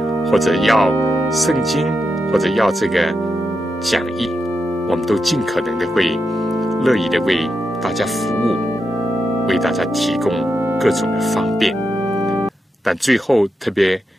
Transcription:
Already playing: tuba D#2, trombone A#3, french horn G4, trumpet A#4 D#5
0.58 trombone C4
1.31 trombone A#3
2.05 trombone G3
2.81 tuba F2, trombone G3, french horn F4, trumpet D5
3.57 trombone F3
4.35 trumpet A4
5.09 trumpet C5
5.84 tuba A1, trombone A3
6.95 trombone C4
7.32 tuba A#1, trombone A#3, french horn D4, trumpet G4 D5
8.05 trombone A3
8.79 trombone A#3, french horn C4, trumpet E5
9.90 trombone D4
10.26 tuba A1, trombone C4, trumpet A4 F5
10.99 trombone A3
11.72 tuba A#1, trombone G3, french horn D4, trumpet G4 G5

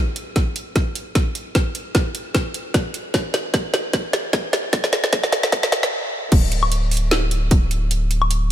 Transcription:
Already playing: sub bass D1
0.16 closed hi-hat
0.36 kick, snare, closed hi-hat
0.56 closed hi-hat
0.76 kick, snare, closed hi-hat
0.95 closed hi-hat
1.15 kick, snare, closed hi-hat
1.35 closed hi-hat
1.55 kick, snare, closed hi-hat
1.75 closed hi-hat
1.95 kick, snare, closed hi-hat
2.15 closed hi-hat
2.35 kick, snare, closed hi-hat
2.54 closed hi-hat
2.74 kick, snare, closed hi-hat
2.94 closed hi-hat
3.14 sub bass A1, kick, snare, closed hi-hat
3.34 snare, closed hi-hat
3.54 kick, snare, closed hi-hat
3.74 snare, closed hi-hat
3.93 kick, snare, closed hi-hat
4.13 snare, closed hi-hat
4.33 kick, snare, closed hi-hat
4.53 snare, closed hi-hat
4.73 sub bass E1, kick, snare, closed hi-hat
4.84 snare
4.93 snare, closed hi-hat
5.04 snare
5.13 kick, snare, closed hi-hat
5.24 snare
5.32 snare, closed hi-hat
5.43 snare
5.52 kick, snare, closed hi-hat
5.63 snare
5.72 snare, closed hi-hat
5.83 snare
6.32 sub bass D1, kick, closed hi-hat, crash
6.52 closed hi-hat
6.63 high woodblock
6.72 closed hi-hat
6.91 open hi-hat
6.97 closed hi-hat
7.11 snare, closed hi-hat
7.31 closed hi-hat
7.51 kick, closed hi-hat
7.71 closed hi-hat
7.91 closed hi-hat
8.11 closed hi-hat
8.22 high woodblock
8.31 closed hi-hat

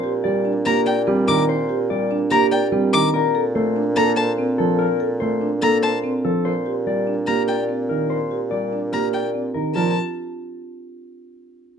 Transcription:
Already playing: bassoon A#2
0.04 marimba G4
0.24 grand piano G3, clean electric guitar D5
0.45 marimba D4
0.65 grand piano A#3, marimba G4, clean electric guitar A#4, violin A#5
0.86 clean electric guitar D5, violin G5
1.07 grand piano G3, marimba C4
1.28 grand piano D#3, clean electric guitar A#4, violin D6
1.49 clean electric guitar C5
1.69 marimba G4
1.90 grand piano G3, clean electric guitar D5
2.11 marimba D4
2.31 grand piano A#3, marimba G4, clean electric guitar A#4, violin A#5
2.51 clean electric guitar D5, violin G5
2.72 grand piano G3, marimba C4
2.93 grand piano D#3, clean electric guitar A#4, violin D6
3.14 bassoon A#2, clean electric guitar A#4
3.35 marimba A4
3.55 grand piano A3, clean electric guitar C5
3.76 marimba D4
3.96 grand piano A#3, clean electric guitar A4, marimba A4, violin A#5
4.16 clean electric guitar C5, violin A5
4.38 marimba C4
4.58 grand piano F3, clean electric guitar A4
4.79 clean electric guitar A#4
5.00 marimba A4
5.20 grand piano A3, clean electric guitar C5
5.41 marimba D4
5.62 grand piano A#3, marimba A4, clean electric guitar A4, violin A#5
5.83 clean electric guitar C5, violin A5
6.04 marimba C4
6.25 grand piano F3, clean electric guitar A4
6.45 bassoon A#2, clean electric guitar C5
6.66 marimba G4
6.87 grand piano G3, clean electric guitar D5
7.07 marimba D4
7.27 grand piano A#3, marimba G4, clean electric guitar A#4, violin A#5
7.48 clean electric guitar D5, violin G5
7.69 marimba C4
7.89 grand piano D#3, clean electric guitar A#4
8.10 clean electric guitar C5
8.31 marimba G4
8.51 grand piano G3, clean electric guitar D5
8.73 marimba D4
8.93 grand piano A#3, marimba G4, clean electric guitar A#4, violin A#5
9.13 clean electric guitar D5, violin G5
9.34 marimba C4
9.54 grand piano D#3, clean electric guitar A#4
9.75 bassoon A#2, grand piano F3, marimba F4, clean electric guitar A#4, violin A5

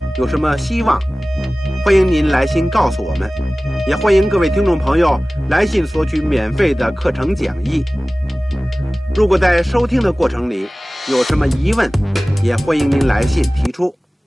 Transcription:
Already playing: wobble bass C2, synth texture D#5
0.15 closed hi-hat
0.37 closed hi-hat
0.58 closed hi-hat
0.80 closed hi-hat
1.01 closed hi-hat
1.22 closed hi-hat
1.44 closed hi-hat
1.65 closed hi-hat
1.87 closed hi-hat
2.08 closed hi-hat
2.30 closed hi-hat
2.51 closed hi-hat
2.73 closed hi-hat
2.94 closed hi-hat
3.15 closed hi-hat
3.37 closed hi-hat
3.58 closed hi-hat
3.80 closed hi-hat
4.01 closed hi-hat
4.23 closed hi-hat
4.44 wobble bass C2, closed hi-hat
4.66 closed hi-hat
4.87 closed hi-hat
5.09 closed hi-hat
5.30 closed hi-hat
5.51 closed hi-hat
5.73 closed hi-hat
5.94 closed hi-hat
6.16 closed hi-hat
6.37 closed hi-hat
6.58 closed hi-hat
6.80 closed hi-hat
7.01 closed hi-hat
7.23 closed hi-hat
7.44 closed hi-hat
7.66 closed hi-hat
7.87 closed hi-hat
8.08 closed hi-hat
8.30 closed hi-hat
8.51 closed hi-hat
8.72 closed hi-hat
8.94 closed hi-hat
9.15 closed hi-hat
9.37 closed hi-hat
9.58 closed hi-hat
9.80 closed hi-hat
10.01 closed hi-hat
10.22 closed hi-hat
10.44 reverse cymbal
11.29 wobble bass C2, synth texture G5, kick, closed hi-hat, sub drop
11.51 closed hi-hat, high conga
11.73 closed hi-hat
11.94 wobble bass G2, kick, closed hi-hat, high conga
12.16 snare, closed hi-hat
12.27 high conga
12.37 closed hi-hat
12.58 closed hi-hat, high conga
12.80 closed hi-hat, low conga
12.92 high conga, low conga
13.01 wobble bass C2, kick, closed hi-hat
13.22 wobble bass C2, closed hi-hat, high conga
13.44 closed hi-hat

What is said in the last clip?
有什么希望？欢迎您来信告诉我们。也欢迎各位听众朋友来信索取免费的课程讲义。如果在收听的过程里有什么疑问，也欢迎您来信提出，